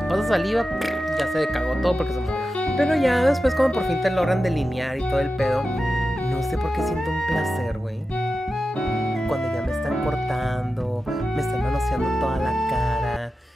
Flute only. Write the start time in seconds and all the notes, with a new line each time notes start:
Already playing: D5
0.60 D#5
1.90 F#5
2.31 G#5
2.56 F#5
2.95 F5
3.48 D#5
3.74 F#5
5.01 F#5
5.40 G#5
5.65 F#5
5.78 A#5
6.18 F#5
6.58 G#5
6.95 A#5
8.12 F#5
8.51 G#5
8.76 F#5
9.16 E5
9.68 D5
9.92 F#5
11.22 F#5
11.61 G#5
12.00 A5
12.39 A5
13.03 G#5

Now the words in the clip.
Pasa saliva, ya se cagó todo porque se movió. Pero ya después cuando por fin te logran delinear y todo el pedo. No sé por qué siento un placer, güey cuando ya me están cortando, me están manoseando toda la cara,